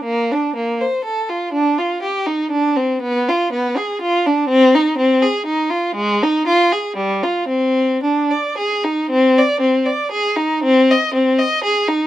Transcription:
\new Staff \with { instrumentName = "Violin" } { \time 3/4 \key c \dorian \tempo 4 = 121 bes8 d'8 bes8 c''8 a'8 f'8 | d'8 f'8 g'8 ees'8 d'8 c'8 | \key c \minor b8 f'8 b8 gis'8 f'8 d'8 | c'8 ees'8 c'8 aes'8 ees'8 f'8 |
aes8 ees'8 f'8 aes'8 g8 f'8 | c'4 d'8 d''8 aes'8 ees'8 | c'8 d''8 c'8 d''8 aes'8 ees'8 | c'8 ees''8 c'8 ees''8 aes'8 ees'8 | }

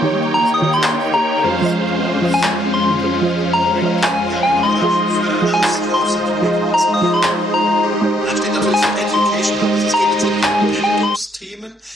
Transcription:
<<
  \new Staff \with { instrumentName = "Soft synth lead" } { \time 4/4 \key f \minor \tempo 4 = 150 r8. bes''8 ees'''16 ees'''16 c'''8 r8 bes''8. r8 | r4. r16 aes''8 r8 c'''8 r8. | r8. bes''8 r8. aes''16 aes''16 r8 aes''8 c'''8~ | c'''4 r8. aes''8 r8 c'''8 r8. |
r8. bes''8 ees'''16 ees'''16 c'''8 r8 bes''8. r8 | r4. r16 aes''8 r8 c'''8 r8. | r8. bes''8 r8. aes''16 aes''16 r8 aes''8 c'''8 | }
  \new Staff \with { instrumentName = "Synth pluck" } { \time 4/4 \key f \minor <ees ees' g' des''>4. <ees ees' g' des''>2 r8 | <f f' c'' ees''>4. <f f' c'' ees''>2~ <f f' c'' ees''>8 | <f f' c'' ees''>4. <f f' c'' ees''>2 r8 | <f f' aes' ees''>4. <f f' aes' ees''>2~ <f f' aes' ees''>8 |
<f f' aes' ees''>4. <f f' aes' ees''>2 r8 | <aes ees' g' c''>4. <aes ees' g' c''>2~ <aes ees' g' c''>8 | <aes ees' g' c''>4. <aes ees' g' c''>4 <aes ees' g' bes'>4. | }
  \new Staff \with { instrumentName = "Supersaw synth" } { \time 4/4 \key f \minor <bes ees' g' des'' g''>2.~ <bes ees' g' des'' g''>8 <f, aes des' f' c'' f''>8~ | <f, aes des' f' c'' f''>1~ | <f, aes des' f' c'' f''>2.~ <f, aes des' f' c'' f''>8 <aes ees' f' c'' ees''>8~ | <aes ees' f' c'' ees''>1~ |
<aes ees' f' c'' ees''>2.~ <aes ees' f' c'' ees''>8 <aes ees' g' c'' ees''>8~ | <aes ees' g' c'' ees''>1~ | <aes ees' g' c'' ees''>2.~ <aes ees' g' c'' ees''>8 r8 | }
  \new DrumStaff \with { instrumentName = "Drums" } \drummode { \time 4/4 r4 r4 hc4 r4 | r4 r4 hc4 r4 | r4 r4 hc4 r4 | r4 r4 hc4 r4 |
r4 r4 hc4 r4 | r4 r4 hc4 r4 | r4 r4 hc4 r4 | }
>>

